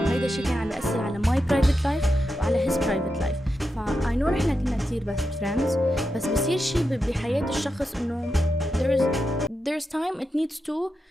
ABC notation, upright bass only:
X:1
M:4/4
L:1/8
Q:"Swing" 1/4=152
K:Dm
V:1 name="Upright bass" clef=bass
E,,2 D,, z A,,2 E,,2 | D,,2 C,, z E,,2 D,,2 | C,,2 (3B,,, G,,, _E,,, F,,,2 G,,,2 | B,,,2 D,,2 F,,2 A,, z |
C,2 B,, z (3A,, G,, E,, G,, z | F,,2 _E,,2 =E,,2 A,,,2 |]